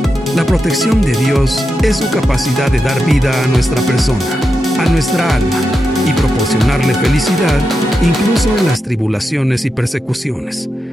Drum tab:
HH |xxoxxxoxxxoxxxox|xxoxxxoxxxoxxxox|xxoxxxoxxxoxxxox|xxoxxxoxxxoxxxox|
SD |----------------|----------------|o---o---o---o---|o---o---o---o---|
BD |o---o---o---o---|o---o---o---o---|o---o---o---o---|o---o---o---o---|

HH |xxoxxxoxxxoxxxox|
SD |o-o-o-o-o-o-o-o-|
BD |o---o---o---o---|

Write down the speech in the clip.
La protección de Dios es su capacidad de dar vida a nuestra persona, a nuestra alma, y proporcionarle felicidad incluso en las tribulaciones y persecuciones.